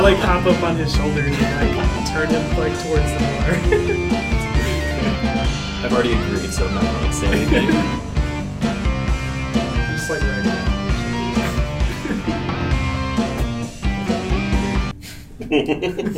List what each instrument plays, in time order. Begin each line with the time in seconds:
Already playing: fingered electric bass A2, overdriven electric guitar A3 A4, lead electric guitar D5
0.04 kick, open hi-hat
0.26 fingered electric bass C2, overdriven electric guitar C3 C4, kick
0.48 fingered electric bass F2, overdriven electric guitar F3 F4, snare, open hi-hat
0.71 fingered electric bass C2, overdriven electric guitar C3
0.93 fingered electric bass G2, overdriven electric guitar G3 G4, kick, open hi-hat
1.16 fingered electric bass C2, overdriven electric guitar C3, lead electric guitar D6
1.28 lead electric guitar C6
1.38 fingered electric bass C2, overdriven electric guitar C3 C4, lead electric guitar A5, snare, open hi-hat
1.51 lead electric guitar G5
1.60 fingered electric bass F2, overdriven electric guitar F3 F4, lead electric guitar E5, kick
1.74 lead electric guitar D5
1.82 fingered electric bass G1, overdriven electric guitar G2 G3, lead electric guitar B4, kick, open hi-hat
1.96 lead electric guitar A4
2.09 lead electric guitar G4
2.19 lead electric guitar E4
2.29 lead electric guitar D4, snare, open hi-hat
2.50 fingered electric bass F2, overdriven electric guitar F3 F4, lead electric guitar F4, kick
2.74 muted overdriven electric guitar stroke, muted fingered electric bass stroke, open hi-hat
2.96 fingered electric bass D2, overdriven electric guitar D3 D4, kick
3.18 fingered electric bass C#2, overdriven electric guitar C#3 C#4, snare, open hi-hat
3.40 fingered electric bass D2, overdriven electric guitar D3 D4, kick
3.63 fingered electric bass F2, overdriven electric guitar F3 F4, kick, open hi-hat
3.88 lead electric guitar D6
4.08 fingered electric bass G2, overdriven electric guitar G3 G4, snare, open hi-hat
4.22 lead electric guitar D6
4.31 fingered electric bass A2, overdriven electric guitar A3 A4, lead electric guitar C#6, kick
4.46 lead electric guitar C6
4.53 fingered electric bass D2, overdriven electric guitar D3 D4, lead electric guitar A#5, kick, open hi-hat
4.66 lead electric guitar C6
4.81 lead electric guitar A#5
4.91 lead electric guitar F5
4.99 fingered electric bass C2, overdriven electric guitar C3 C4, lead electric guitar D5, snare
5.14 lead electric guitar F5
5.23 lead electric guitar G5, snare
5.34 snare
5.43 fingered electric bass G1, overdriven electric guitar G2 G3, kick, crash
5.90 lead electric guitar D5, snare, open hi-hat
6.11 fingered electric bass F2, overdriven electric guitar F3 F4, lead electric guitar F5, kick
6.34 muted overdriven electric guitar stroke, muted fingered electric bass stroke, open hi-hat
6.57 fingered electric bass D2, overdriven electric guitar D3 D4, kick
6.78 fingered electric bass C#2, overdriven electric guitar C#3 C#4, lead electric guitar D5, snare, open hi-hat
7.03 fingered electric bass D2, overdriven electric guitar D3 D4, lead electric guitar D5, kick
7.26 lead electric guitar F5, kick, open hi-hat
7.47 fingered electric bass G1, overdriven electric guitar G2 G3, lead electric guitar A#4, kick
7.69 fingered electric bass C2, overdriven electric guitar C3 C4, lead electric guitar B4, snare, open hi-hat
7.93 fingered electric bass G1, overdriven electric guitar G2
8.15 fingered electric bass D2, overdriven electric guitar D3 D4, kick, open hi-hat
8.38 fingered electric bass G1, overdriven electric guitar G2
8.61 fingered electric bass G1, overdriven electric guitar G2 G3, snare, open hi-hat
8.84 fingered electric bass C2, overdriven electric guitar C3 C4, kick
9.07 fingered electric bass C2, overdriven electric guitar C3 C4, kick, open hi-hat
9.53 lead electric guitar D5, snare, open hi-hat
9.74 fingered electric bass A#2, overdriven electric guitar A#3 A#4, lead electric guitar G5, kick
9.98 muted overdriven electric guitar stroke, muted fingered electric bass stroke, open hi-hat
10.20 fingered electric bass G2, overdriven electric guitar G3 G4, kick
10.43 fingered electric bass F#2, overdriven electric guitar F#3 F#4, snare, open hi-hat
10.65 fingered electric bass G2, overdriven electric guitar G3 G4, kick
10.70 lead electric guitar D5
10.88 fingered electric bass A#1, overdriven electric guitar A#2 A#3, lead electric guitar F5, kick, open hi-hat
11.13 lead electric guitar A#4
11.34 fingered electric bass C2, overdriven electric guitar C3 C4, lead electric guitar D5, snare, open hi-hat
11.56 fingered electric bass D2, overdriven electric guitar D3 D4, kick
11.79 fingered electric bass G1, overdriven electric guitar G2 G3, kick, open hi-hat
12.24 fingered electric bass F1, overdriven electric guitar F2 F3, snare
12.49 lead electric guitar B4 G5, mid tom
12.61 floor tom
12.70 fingered electric bass C2, overdriven electric guitar C3 C4, lead electric guitar A#4 D5, kick, open hi-hat
12.96 lead electric guitar C5
13.16 snare, open hi-hat
13.38 fingered electric bass A#2, overdriven electric guitar A#3 A#4, kick
13.60 muted overdriven electric guitar stroke, muted fingered electric bass stroke, open hi-hat
13.83 fingered electric bass G2, overdriven electric guitar G3 G4, kick
14.06 fingered electric bass F#2, overdriven electric guitar F#3 F#4, snare, open hi-hat
14.29 fingered electric bass G2, overdriven electric guitar G3 G4, lead electric guitar A#4 G5, kick
14.52 lead electric guitar F4 D5, kick, open hi-hat
14.74 fingered electric bass G1, overdriven electric guitar G2 G3, lead electric guitar D5, kick